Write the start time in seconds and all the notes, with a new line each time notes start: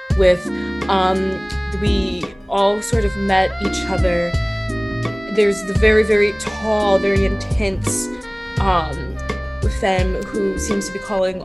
Already playing: C5
0.10 D2 D5, kick, closed hi-hat
0.45 G#3 C4 D4 F4 A#4, shaker
0.81 G#4, cross-stick, closed hi-hat
1.15 closed hi-hat, shaker
1.52 C#2, closed hi-hat
1.86 A#3 B3 D#4 F4, kick, shaker
2.09 D#2
2.21 cross-stick, closed hi-hat
2.57 A#4, shaker
2.93 C2 C5, kick, closed hi-hat
3.28 shaker
3.52 F5
3.63 A#3 D4 D#4 F4, cross-stick, closed hi-hat
3.98 E5, kick, closed hi-hat, shaker
4.34 A1, kick, closed hi-hat
4.68 A#3 C#4 E4 G4 D#5, shaker
4.91 A#1
5.03 E5, cross-stick, closed hi-hat
5.40 shaker
5.64 D#5
5.75 D2 D5, kick, closed hi-hat
6.10 C5, shaker
6.46 D5, cross-stick, closed hi-hat
6.80 B3 D4 F4 G#4, closed hi-hat, shaker
7.16 G1, kick, closed hi-hat
7.50 kick, shaker
7.73 G#1
7.83 B3 D4 F4 A#4, cross-stick, closed hi-hat
7.88 G#4 B4
8.21 A#4, shaker
8.57 C2, kick, closed hi-hat
8.92 shaker
9.16 D5
9.29 cross-stick, closed hi-hat
9.62 C5, kick, closed hi-hat, shaker
9.98 kick, closed hi-hat
10.33 D4 D#4 F4 A#4, shaker
10.56 D2
10.68 cross-stick, closed hi-hat
11.05 shaker